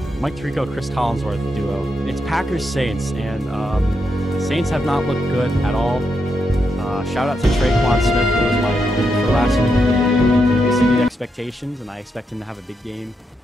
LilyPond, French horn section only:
\new Staff \with { instrumentName = "French horn section" } { \time 3/4 \key cis \mixolydian \tempo 4 = 98 <gis eis'>2.~ | <gis eis'>2. | <ais fis'>2.~ | <ais fis'>2 ais4 |
eis'2 dis'4 | cis'8 b4. b4 | }